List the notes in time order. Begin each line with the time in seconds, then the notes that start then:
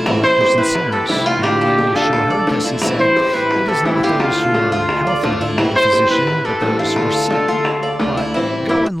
0.06 A1 E3 G3 C4 E4, high bongo
0.23 E4 C5, high bongo
0.41 G1 E3 G3 C4 E4 G4, high bongo
0.58 A1 G3 C4 E4 B4, high bongo
0.75 muted steel-string acoustic guitar stroke, high bongo
0.92 C4 G4 A4, high bongo
1.08 C2 E3 G3 C4 E4, high bongo, low bongo
1.25 G3 A3 C4 E4 F4
1.43 D2 D3 A3 D4 F4 G4, high bongo
1.61 A4, high bongo
1.78 C2 D3 A3 D4 F4, high bongo
1.95 D2 A3 D4 F4 A4, high bongo
2.13 muted steel-string acoustic guitar stroke, high bongo
2.30 C2 D5, high bongo
2.47 B1 D3 A3 D4 F4, high bongo, low bongo
2.64 A1 A3 D4 E4 F4
2.81 A1 E3 G3 C4 E4, high bongo
2.99 E4 C5, high bongo
3.16 G1 E3 G3 C4 E4 G4, high bongo
3.33 A1 G3 C4 E4 B4, high bongo
3.51 muted steel-string acoustic guitar stroke, high bongo
3.68 C4 G4 A4, high bongo
3.85 A1 E3 G3 C4 E4, high bongo, low bongo
4.02 G3 B3 C4 E4 F4 G4
4.20 D2 D3 A3 D4 F4, high bongo
4.37 A4, high bongo
4.54 C2 D3 A3 D4 F4, high bongo
4.71 D2 A3 D4 F4, high bongo
4.89 muted steel-string acoustic guitar stroke, high bongo
5.06 D5, high bongo
5.23 D2 D3 A3 D4 F4, high bongo, low bongo
5.40 A3 D4 E4 F4
5.58 A1 E3 G3 C4 E4, high bongo
5.75 E4 C5, high bongo
5.93 G1 E3 G3 C4 E4 G4, high bongo
6.10 A1 G3 C4 E4 B4, high bongo
6.27 muted steel-string acoustic guitar stroke, high bongo
6.44 C4 G4 A4, high bongo
6.61 A1 E3 G3 C4 E4, high bongo, low bongo
6.79 G3 C4 D4 E4 F4 A4
6.96 D2 D3 A3 D4 F4, high bongo
7.13 A4, high bongo
7.30 C2 D3 A3 D4 F4, high bongo
7.47 D2 A3 D4 F4, high bongo
7.65 muted steel-string acoustic guitar stroke, high bongo
7.82 D5, high bongo
7.99 D2 D3 A3 D4 F4, high bongo, low bongo
8.16 A3 D4 E4 F4
8.34 A1 E3 G3 C4 E4
8.69 G1 E3 G3 C4 E4 G4
8.86 E4 G4